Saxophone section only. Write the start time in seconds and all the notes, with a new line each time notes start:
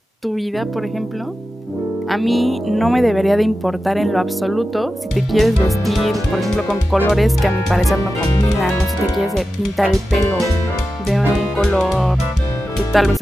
5.60 G3 D4 E4 C5
5.88 G3 D4 E4 A4
6.15 G3 D4 E4 B4
6.25 G#3 C4 F4 C#5
6.43 G#3 C#4 F4 C5
7.88 C4 G4 A#4 D5
8.15 G3 C4 D#4 A#4
8.42 A#3 D#4 G4 C5
8.53 C4 E4 G#4 D#5
8.70 A#3 E4 F#4 C#5
10.13 C4 F4 A4 D5
10.42 A3 E4 F4 C5
10.69 B3 E4 G4 D5
11.27 B3 F4 G#4 D#5
11.55 G#3 D#4 F4 B4
11.82 B3 F4 G#4 C#5
12.39 G3 D4 E4 C5
12.67 G3 D4 E4 A4
13.07 G3 D4 F4 A#4